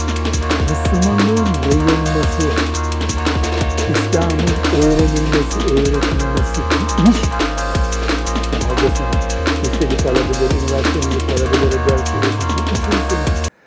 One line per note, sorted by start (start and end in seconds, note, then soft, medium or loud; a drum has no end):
0.00 1.10 D#2 loud
0.00 0.41 A#3 medium
0.00 0.42 D#4 medium
0.00 0.42 F4 medium
0.00 0.43 F#4 medium
0.00 0.44 C#5 medium
0.00 0.42 F5 medium
0.08 snare soft
0.08 shaker soft
0.16 closed hi-hat medium
0.16 ride loud
0.25 snare medium
0.25 snare soft
0.25 closed hi-hat soft
0.33 kick medium
0.33 closed hi-hat medium
0.33 ride medium
0.33 ride bell medium
0.33 shaker medium
0.41 0.65 A#3 loud
0.41 0.66 D#4 medium
0.41 0.66 F4 medium
0.41 0.66 F#4 medium
0.41 0.67 C#5 loud
0.41 closed hi-hat soft
0.50 snare loud
0.50 closed hi-hat medium
0.50 ride medium
0.60 kick loud
0.60 snare soft
0.67 0.82 A#3 medium
0.67 0.83 D#4 medium
0.67 0.83 F4 medium
0.67 0.84 F#4 medium
0.67 0.84 C#5 loud
0.67 closed hi-hat medium
0.67 ride medium
0.67 ride bell medium
0.67 shaker medium
0.83 1.34 A#3 medium
0.83 1.34 D#4 medium
0.83 1.35 F4 medium
0.83 1.36 F#4 medium
0.83 kick loud
0.83 closed hi-hat medium
0.83 ride medium
0.88 1.36 C#5 medium
0.94 shaker soft
1.02 closed hi-hat medium
1.02 ride medium
1.02 ride bell medium
1.02 shaker medium
1.11 1.38 G#2 medium
1.20 snare loud
1.20 closed hi-hat medium
1.20 ride medium
1.28 closed hi-hat soft
1.28 ride soft
1.35 1.87 D#2 loud
1.35 1.78 A#3 medium
1.35 1.78 D#4 medium
1.35 1.79 F4 medium
1.35 1.79 F#4 medium
1.35 closed hi-hat medium
1.35 ride medium
1.35 ride bell medium
1.35 shaker medium
1.39 1.80 F5 medium
1.46 snare soft
1.46 shaker soft
1.54 closed hi-hat medium
1.54 ride medium
1.62 snare medium
1.62 snare soft
1.62 closed hi-hat soft
1.71 kick loud
1.71 closed hi-hat medium
1.71 ride medium
1.71 ride bell medium
1.71 shaker medium
1.79 2.03 A#3 loud
1.79 2.04 D#4 medium
1.79 2.04 F4 medium
1.79 2.04 F#4 medium
1.79 2.05 C#5 loud
1.79 closed hi-hat soft
1.88 2.22 C#2 medium
1.88 snare loud
1.88 closed hi-hat medium
1.88 ride medium
2.05 2.19 A#3 medium
2.05 2.21 D#4 medium
2.05 2.21 F4 medium
2.05 2.21 F#4 medium
2.05 2.22 C#5 loud
2.05 closed hi-hat medium
2.05 open hi-hat medium
2.05 ride bell medium
2.05 shaker medium
2.21 2.74 D#2 loud
2.21 2.71 A#3 medium
2.21 2.72 D#4 medium
2.21 2.73 F4 medium
2.21 2.73 F#4 medium
2.21 kick loud
2.21 closed hi-hat medium
2.21 ride medium
2.25 2.74 C#5 medium
2.32 shaker soft
2.40 closed hi-hat medium
2.40 ride medium
2.40 ride bell medium
2.40 shaker medium
2.49 snare medium
2.58 snare loud
2.58 closed hi-hat loud
2.58 ride medium
2.66 closed hi-hat soft
2.73 3.86 D#2 loud
2.73 3.15 A#3 medium
2.73 3.16 D#4 medium
2.73 3.16 F4 medium
2.73 3.17 F#4 medium
2.73 closed hi-hat medium
2.73 ride medium
2.73 ride bell medium
2.73 shaker medium
2.77 3.18 F5 medium
2.84 shaker soft
2.92 closed hi-hat loud
2.92 ride medium
3.01 snare medium
3.01 snare soft
3.01 closed hi-hat soft
3.09 kick medium
3.09 closed hi-hat medium
3.09 ride medium
3.09 ride bell medium
3.09 shaker medium
3.17 3.41 A#3 loud
3.17 3.42 D#4 medium
3.17 3.42 F4 medium
3.17 3.42 F#4 medium
3.17 3.42 C#5 loud
3.17 closed hi-hat soft
3.26 snare loud
3.26 closed hi-hat loud
3.26 ride medium
3.35 kick loud
3.35 snare soft
3.43 3.57 A#3 medium
3.43 3.59 D#4 medium
3.43 3.59 F4 medium
3.43 3.59 F#4 medium
3.43 3.60 C#5 loud
3.43 snare loud
3.43 closed hi-hat medium
3.43 ride medium
3.43 ride bell medium
3.43 shaker medium
3.52 snare medium
3.52 ride medium
3.56 4.10 A#3 medium
3.56 4.10 D#4 medium
3.56 snare medium
3.56 ride medium
3.61 4.11 F4 medium
3.61 4.11 F#4 medium
3.61 4.12 C#5 loud
3.61 kick loud
3.61 closed hi-hat loud
3.61 ride medium
3.70 shaker soft
3.77 snare loud
3.77 closed hi-hat medium
3.77 ride medium
3.77 ride bell medium
3.77 shaker medium
3.87 4.14 G#2 medium
3.95 snare loud
3.95 closed hi-hat loud
3.95 ride medium
4.04 closed hi-hat soft
4.04 ride soft
4.12 4.83 D#2 loud
4.12 4.45 A#3 medium
4.12 4.45 D#4 medium
4.12 4.46 F4 medium
4.12 4.46 F#4 medium
4.12 4.46 F5 medium
4.12 closed hi-hat medium
4.12 ride medium
4.12 ride bell medium
4.12 shaker medium
4.21 snare soft
4.21 shaker soft
4.30 closed hi-hat loud
4.30 ride medium
4.38 snare medium
4.38 snare soft
4.38 closed hi-hat soft
4.46 4.54 A#3 loud
4.46 4.54 D#4 medium
4.46 4.54 F4 medium
4.46 4.55 F#4 medium
4.46 4.55 C5 loud
4.46 kick loud
4.46 snare loud
4.46 closed hi-hat medium
4.46 ride medium
4.46 ride bell medium
4.46 shaker medium
4.56 closed hi-hat soft
4.64 snare loud
4.64 closed hi-hat loud
4.64 open hi-hat medium
4.73 snare loud
4.73 ride medium
4.81 4.97 D#1 loud
4.81 4.96 A#3 medium
4.81 4.97 D#4 medium
4.81 4.97 F4 medium
4.81 4.97 F#4 medium
4.81 4.98 D#5 medium
4.81 closed hi-hat medium
4.81 ride bell medium
4.81 shaker medium
4.90 open hi-hat medium
4.90 shaker soft
4.97 5.49 A#1 loud
4.97 5.47 A#3 medium
4.97 5.48 C#4 medium
4.97 5.49 F4 medium
4.97 5.49 G#4 medium
4.97 kick loud
4.97 closed hi-hat loud
4.97 ride medium
5.02 5.50 C5 medium
5.08 shaker soft
5.16 closed hi-hat medium
5.16 ride medium
5.16 ride bell medium
5.16 shaker medium
5.25 snare medium
5.33 snare loud
5.33 closed hi-hat loud
5.33 ride medium
5.42 closed hi-hat soft
5.49 6.62 A#1 loud
5.49 5.91 A#3 medium
5.49 5.92 C#4 medium
5.49 5.92 F4 medium
5.49 5.93 G#4 medium
5.49 closed hi-hat medium
5.49 ride medium
5.49 ride bell medium
5.49 shaker medium
5.53 5.94 D#5 medium
5.60 snare soft
5.60 shaker soft
5.68 closed hi-hat loud
5.68 ride medium
5.76 snare medium
5.76 snare soft
5.76 closed hi-hat soft
5.85 kick medium
5.85 closed hi-hat medium
5.85 ride medium
5.85 ride bell medium
5.85 shaker medium
5.93 6.17 A#3 loud
5.93 6.18 C#4 medium
5.93 6.18 F4 medium
5.93 6.18 G#4 medium
5.93 6.18 C5 loud
5.93 closed hi-hat soft
6.02 snare loud
6.02 closed hi-hat loud
6.02 ride medium
6.11 kick loud
6.11 snare soft
6.19 6.34 A#3 medium
6.19 6.35 C#4 medium
6.19 6.35 F4 medium
6.19 6.35 G#4 medium
6.19 6.36 C5 loud
6.19 closed hi-hat medium
6.19 ride medium
6.19 ride bell medium
6.19 shaker medium
6.35 6.85 A#3 medium
6.35 6.86 C#4 medium
6.35 6.87 F4 medium
6.35 6.88 G#4 medium
6.35 kick loud
6.35 closed hi-hat medium
6.35 ride medium
6.40 6.88 C5 medium
6.46 shaker soft
6.54 closed hi-hat medium
6.54 ride medium
6.54 ride bell medium
6.54 shaker medium
6.63 6.90 D#2 medium
6.71 snare loud
6.71 closed hi-hat loud
6.71 ride medium
6.80 closed hi-hat soft
6.80 ride soft
6.86 7.39 A#1 loud
6.86 7.29 A#3 medium
6.86 7.30 C#4 medium
6.86 7.30 F4 medium
6.86 7.31 G#4 medium
6.86 closed hi-hat medium
6.86 ride medium
6.86 ride bell medium
6.86 shaker medium
6.91 7.32 D#5 medium
6.98 snare soft
6.98 shaker soft
7.05 closed hi-hat loud
7.05 ride medium
7.14 snare medium
7.14 snare soft
7.14 closed hi-hat soft
7.23 kick loud
7.23 closed hi-hat medium
7.23 ride medium
7.23 ride bell medium
7.23 shaker medium
7.31 7.55 A#3 loud
7.31 7.55 C#4 medium
7.31 7.56 F4 medium
7.31 7.56 G#4 medium
7.31 7.56 C5 loud
7.31 closed hi-hat soft
7.40 7.74 G#1 medium
7.40 snare loud
7.40 closed hi-hat loud
7.40 ride loud
7.56 7.71 A#3 medium
7.56 7.72 C#4 medium
7.56 7.73 F4 medium
7.56 7.73 G#4 medium
7.56 7.73 C5 loud
7.56 closed hi-hat medium
7.56 open hi-hat medium
7.56 ride bell medium
7.56 shaker medium
7.72 8.25 A#1 loud
7.72 8.23 A#3 medium
7.72 8.24 C#4 medium
7.72 8.25 F4 medium
7.72 8.25 G#4 medium
7.72 kick loud
7.72 closed hi-hat medium
7.72 ride medium
7.77 8.26 C5 medium
7.84 shaker soft
7.92 closed hi-hat medium
7.92 ride medium
7.92 ride bell medium
7.92 shaker medium
8.02 snare medium
8.09 snare loud
8.09 closed hi-hat medium
8.09 ride medium
8.18 closed hi-hat soft
8.24 9.38 A#1 loud
8.24 8.67 A#3 medium
8.24 8.68 C#4 medium
8.24 8.68 F4 medium
8.24 8.69 G#4 medium
8.24 closed hi-hat medium
8.24 ride medium
8.24 ride bell medium
8.24 shaker medium
8.29 8.69 D#5 medium
8.36 snare soft
8.36 shaker soft
8.43 closed hi-hat medium
8.43 ride medium
8.53 snare medium
8.53 snare soft
8.53 closed hi-hat soft
8.61 kick medium
8.61 closed hi-hat medium
8.61 ride medium
8.61 ride bell medium
8.61 shaker medium
8.69 8.93 A#3 loud
8.69 8.93 C#4 medium
8.69 8.94 F4 medium
8.69 8.94 G#4 medium
8.69 8.94 C5 loud
8.69 closed hi-hat soft
8.77 snare loud
8.77 closed hi-hat medium
8.77 ride loud
8.87 kick loud
8.87 snare soft
8.95 9.10 A#3 medium
8.95 9.11 C#4 medium
8.95 9.11 F4 medium
8.95 9.11 G#4 medium
8.95 9.11 C5 loud
8.95 closed hi-hat medium
8.95 ride medium
8.95 ride bell medium
8.95 shaker medium
9.11 9.61 A#3 medium
9.11 9.62 C#4 medium
9.11 9.63 F4 medium
9.11 9.63 G#4 medium
9.11 kick loud
9.11 closed hi-hat medium
9.11 ride medium
9.15 9.64 C5 medium
9.21 shaker soft
9.30 closed hi-hat medium
9.30 ride medium
9.30 ride bell medium
9.30 shaker medium
9.39 9.66 D#2 medium
9.47 snare loud
9.47 closed hi-hat medium
9.47 ride loud
9.56 closed hi-hat soft
9.56 ride soft
9.62 10.15 A#1 loud
9.62 10.05 A#3 medium
9.62 10.06 C#4 medium
9.62 10.06 F4 medium
9.62 10.07 G#4 medium
9.62 closed hi-hat medium
9.62 ride medium
9.62 ride bell medium
9.62 shaker medium
9.67 10.07 D#5 medium
9.73 snare soft
9.73 shaker soft
9.82 closed hi-hat medium
9.82 ride medium
9.90 snare medium
9.90 snare soft
9.90 closed hi-hat soft
9.99 kick loud
9.99 closed hi-hat medium
9.99 ride medium
9.99 ride bell medium
9.99 shaker medium
10.07 10.31 A#3 loud
10.07 10.31 C#4 medium
10.07 10.32 F4 medium
10.07 10.32 G#4 medium
10.07 10.32 C5 loud
10.07 closed hi-hat soft
10.16 10.49 G#1 medium
10.16 snare loud
10.16 closed hi-hat medium
10.16 ride medium
10.25 kick medium
10.32 10.47 A#3 medium
10.32 10.48 C#4 medium
10.32 10.49 F4 medium
10.32 10.49 G#4 medium
10.32 10.49 C5 loud
10.32 closed hi-hat medium
10.32 open hi-hat medium
10.32 ride bell medium
10.32 shaker medium
10.49 11.01 D#2 loud
10.49 10.99 A#3 medium
10.49 11.00 D#4 medium
10.49 11.01 F4 medium
10.49 11.01 F#4 medium
10.49 kick loud
10.49 closed hi-hat medium
10.49 ride medium
10.59 shaker soft
10.68 closed hi-hat medium
10.68 ride medium
10.68 ride bell medium
10.68 shaker medium
10.77 snare medium
10.85 snare loud
10.85 closed hi-hat medium
10.85 ride medium
10.94 closed hi-hat soft
11.00 12.13 D#2 loud
11.00 11.43 A#3 medium
11.00 11.44 D#4 medium
11.00 11.44 F4 medium
11.00 11.45 F#4 medium
11.00 closed hi-hat medium
11.00 ride medium
11.00 ride bell medium
11.00 shaker medium
11.05 11.45 F5 medium
11.11 snare soft
11.11 shaker soft
11.19 closed hi-hat medium
11.19 ride medium
11.28 snare medium
11.28 snare soft
11.28 closed hi-hat soft
11.37 kick medium
11.37 closed hi-hat medium
11.37 ride medium
11.37 ride bell medium
11.37 shaker medium
11.44 11.69 A#3 loud
11.44 11.69 D#4 medium
11.44 11.69 F4 medium
11.44 11.70 F#4 medium
11.44 11.70 C#5 loud
11.44 closed hi-hat soft
11.53 snare loud
11.53 closed hi-hat medium
11.53 ride medium
11.63 kick loud
11.63 snare soft
11.70 11.85 A#3 medium
11.70 11.86 D#4 medium
11.70 11.87 F4 medium
11.70 11.87 F#4 medium
11.70 11.87 C#5 loud
11.70 closed hi-hat medium
11.70 ride medium
11.70 ride bell medium
11.70 shaker medium
11.86 12.37 A#3 medium
11.86 12.38 D#4 medium
11.86 12.38 F4 medium
11.86 12.39 F#4 medium
11.86 kick loud
11.86 closed hi-hat medium
11.86 ride loud
11.91 12.40 C#5 medium
11.98 shaker soft
12.06 closed hi-hat medium
12.06 ride medium
12.06 ride bell medium
12.06 shaker medium
12.15 12.42 G#2 medium
12.23 snare loud
12.23 closed hi-hat loud
12.23 ride medium
12.32 closed hi-hat soft
12.32 ride soft
12.38 12.91 D#2 loud
12.38 12.81 A#3 medium
12.38 12.81 D#4 medium
12.38 12.82 F4 medium
12.38 12.83 F#4 medium
12.38 closed hi-hat medium
12.38 ride medium
12.38 ride bell medium
12.38 shaker medium
12.43 12.83 F5 medium
12.49 snare soft
12.49 shaker soft
12.58 closed hi-hat medium
12.58 ride medium
12.67 snare medium
12.67 snare soft
12.67 closed hi-hat soft
12.75 kick loud
12.75 closed hi-hat medium
12.75 ride medium
12.75 ride bell medium
12.75 shaker medium
12.83 13.07 A#3 loud
12.83 13.07 D#4 medium
12.83 13.07 F4 loud
12.83 13.08 F#4 medium
12.83 13.08 C#5 loud
12.83 closed hi-hat soft
12.91 13.25 C#2 medium
12.91 snare loud
12.91 closed hi-hat loud
12.91 ride medium
13.08 13.23 A#3 medium
13.08 13.25 D#4 medium
13.08 13.25 F4 medium
13.08 13.25 F#4 medium
13.08 13.25 C#5 loud
13.08 closed hi-hat medium
13.08 open hi-hat medium
13.08 ride bell medium
13.08 shaker medium
13.24 13.48 D#2 loud
13.24 13.48 A#3 medium
13.24 13.48 D#4 medium
13.24 13.48 F4 medium
13.24 13.48 F#4 medium
13.24 kick loud
13.24 closed hi-hat medium
13.24 ride medium
13.29 13.48 C#5 medium
13.36 shaker soft
13.44 closed hi-hat medium
13.44 ride medium
13.44 ride bell medium
13.44 shaker medium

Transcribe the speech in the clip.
Müslümanlığın yayılması, İslam'ın öğrenilmesi, öğretilmesi bir iş. Sen hocasın, liseli talebeleri, üniversiteli talebelere ders veriyorsun. Bu işin senin.